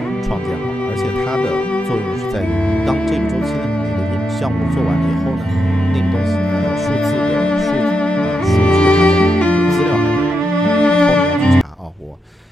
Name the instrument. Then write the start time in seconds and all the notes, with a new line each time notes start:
cello
Already playing: B2 D3 B3
0.07 G3 G4
0.36 D3
0.63 B2
0.89 G2
1.14 B2
1.39 D3
1.65 G3
1.89 D3
2.15 B2
2.38 D2 F#2 A3 E4
2.66 A2
2.91 D3
3.15 F#3
3.40 D3 D4
3.65 A2
3.91 F#2
4.17 A2
4.42 E2 A2 C#4
4.66 C#3
4.91 E3
5.17 G3
5.40 F#2 A2 C4
5.66 D3
5.91 F#3
6.14 A3 D4
6.38 F#3
6.63 D3
6.87 A2
7.12 D3
7.37 F#3
7.61 A3
7.89 F#3
8.17 D3
8.42 F2 A2 D4 G4
8.69 D3
8.94 F3
9.19 A3
9.41 F3 F4
9.68 D3
9.92 A2
10.16 D3
10.31 E4
10.38 F3 D4
10.65 A3
10.89 F3
11.15 D3
11.40 F#2 C3 C4